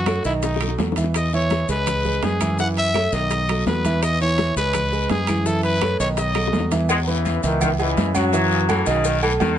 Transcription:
Already playing: F#2 F#4
0.06 A3 A4 C#5, high bongo, high conga, high timbale, low timbale, short guiro, claves, maracas
0.25 B1 D#3 D#4 E4 D#5, high bongo, short guiro, maracas
0.42 D#4, high bongo, high conga, high timbale, long guiro, maracas
0.56 high bongo
0.60 F#3 F#4 A4, high conga, high timbale, claves, maracas
0.68 low bongo
0.78 E2 F#3 F#4 A4, low bongo, high conga, low timbale, short guiro, maracas
0.92 low bongo
0.96 E3 E4 E5, high conga, high timbale, short guiro, maracas
1.04 low bongo
1.14 D#5, high bongo, high timbale, long guiro, claves, maracas
1.33 E3 E4 C#5 E5, high conga, maracas
1.50 high bongo, high conga, high timbale, low timbale, short guiro, maracas
1.68 C#2 G#3 G#4 B4, high bongo, high conga, short guiro, maracas
1.87 high bongo, high conga, low conga, high timbale, long guiro, claves, maracas
2.05 G#3 G#4 B4, high bongo, high conga, low conga, maracas
2.22 F#2 G#4, high bongo, low bongo, high conga, high timbale, low timbale, short guiro, maracas
2.40 E3 E4 E5, high bongo, high conga, high timbale, short guiro, claves, maracas
2.59 E3 E4 E5 F#5, high bongo, high conga, long guiro, maracas
2.77 E5, high conga, high timbale, maracas
2.94 A3 A4 C#5, high bongo, high conga, high timbale, low timbale, short guiro, claves, maracas
3.12 B1 D#3 D#4 D#5, high bongo, short guiro, maracas
3.30 high bongo, high conga, high timbale, long guiro, maracas
3.48 F#3 F#4 A4, high bongo, high conga, high timbale, claves, maracas
3.66 E2 F#3 F#4 A4 B4, high bongo, low bongo, high conga, low timbale, short guiro, maracas
3.85 E3 E4 E5, high bongo, high conga, high timbale, short guiro, maracas
4.03 D#5, high bongo, high timbale, long guiro, claves, maracas
4.21 E3 E4 C#5 E5, high conga, maracas
4.38 high bongo, high conga, high timbale, low timbale, short guiro, maracas
4.56 C#2 G#3 G#4 B4, high bongo, high conga, short guiro, maracas
4.73 high bongo, high conga, low conga, high timbale, long guiro, claves, maracas
4.92 G#3 G#4 B4, high bongo, high conga, maracas
5.09 F#2 G#4, high bongo, low bongo, high conga, high timbale, low timbale, short guiro, maracas
5.27 E3 E4 E5, high bongo, high conga, high timbale, short guiro, claves, maracas
5.46 E3 E4 A4 E5, high bongo, long guiro, maracas
5.63 B4, high conga, high timbale, maracas
5.81 A3 A4 C#5, high bongo, high conga, high timbale, low timbale, short guiro, claves, maracas
6.00 B1 D#3 D#4 C#5 D#5, high bongo, short guiro, maracas
6.17 D#5, high bongo, high conga, high timbale, long guiro, maracas
6.35 F#3 F#4 A4, high bongo, high conga, high timbale, claves, maracas
6.47 high bongo
6.53 E2 F#3 F#4 A4, high conga, low timbale, short guiro, maracas
6.60 low bongo
6.71 E3 E4 E5, low bongo, high conga, high timbale, short guiro, maracas
6.89 E3 G#3, cowbell, high conga, low agogo, long guiro, claves, maracas
7.01 F#3
7.07 C#3 E3 B3 B4 B5, high conga, maracas
7.25 cowbell, high conga, low agogo, short guiro, maracas
7.43 C#2 B2 D#3 E3 E4 E5, cowbell, high conga, short guiro, maracas
7.61 B2 D#3, cowbell, high conga, low conga, low agogo, long guiro, claves, maracas
7.79 C#3 E3 G#3 G#4 G#5, cowbell, high conga, low agogo, maracas
7.97 F#2, cowbell, high conga, low timbale, short guiro, maracas
8.15 C#3 F#3 C#4 C#5 C#6, high conga, low agogo, short guiro, claves, maracas
8.33 E3 E4 E5, cowbell, high conga, low agogo, long guiro, maracas
8.51 C#3, high conga, maracas
8.69 E3 A3 A4 A5, cowbell, high conga, low agogo, short guiro, claves, maracas
8.86 B1 C#3 D#3 D#4 D#5, high conga, low agogo, short guiro, maracas
9.04 D#3, cowbell, high conga, low agogo, long guiro, maracas
9.22 E3 A3 A4 A5, high conga, low agogo, claves, maracas
9.40 E2 D#3, cowbell, high conga, low timbale, low agogo, short guiro, maracas

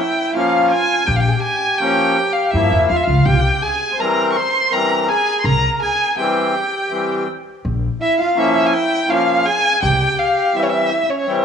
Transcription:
Already playing: E4
0.00 G5
0.34 F3 A#3 C#4 F4 F5
0.71 G#5
1.06 A#1 G4 G5
1.16 F5
1.20 G4 G5
1.28 G#4
1.36 G4
1.43 G#5
1.78 F3 A#3 C#4 G4 G5
2.32 F5
2.51 G2 F3 E4 E5
2.55 A#3 E4
2.71 F2
2.89 E2 F4 F5
2.96 E5
3.03 F4 F5
3.07 C#2
3.25 C2 G4 G5
3.33 F4
3.40 G4
3.62 G#4 G#5
3.93 C5
3.99 E3 G3 C4 A#4 A#5
4.32 C#6
4.36 C5 C6
4.71 E3 G3 C4 A#4 A#5
5.02 A#4 A#5
5.08 G#4 G#5
5.40 A#4 C6
5.44 C2 A#5
5.82 G#4 G#5
6.17 E3 G3 C4 G4 G5
6.90 E3 G3 C4
7.65 A#1
8.01 E4 E5
8.19 F4 F5
8.35 F3 A#3 C#4 E4 E5
8.66 G#5
8.73 G5
9.08 F3 A#3 C#4 F4 F5
9.46 G#4 G#5
9.82 C2 G4 G5
10.19 F5
10.54 E3 G3 C4 E4 E5
10.63 C#5
10.68 E4 E5
11.04 E4
11.09 C#4 C#5
11.26 E3 G3 C4
11.30 C5

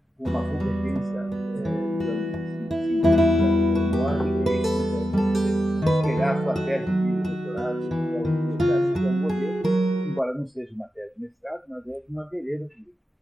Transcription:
0.25 E2 G3 B3 F#4
0.60 G3
0.95 muted steel-string acoustic guitar stroke
1.32 B3
1.65 E3
2.00 F#4
2.34 muted steel-string acoustic guitar stroke
2.71 E4
3.03 E2 G3 B3 E4
3.12 F#4
3.18 E4
3.38 G3
3.75 F#4
3.93 G4
4.08 G3
4.46 B4
4.64 A4
4.79 B3
5.13 G3
5.17 A4
5.35 G4
5.82 D#3
5.86 B4
6.03 A4
6.17 F#3
6.56 F#4
6.87 F#3
7.25 F#4
7.57 B3
7.91 E3
8.25 D#3
8.60 C#3 F4
8.95 F#3 F#4
9.29 G#4
9.64 F#3 A#4

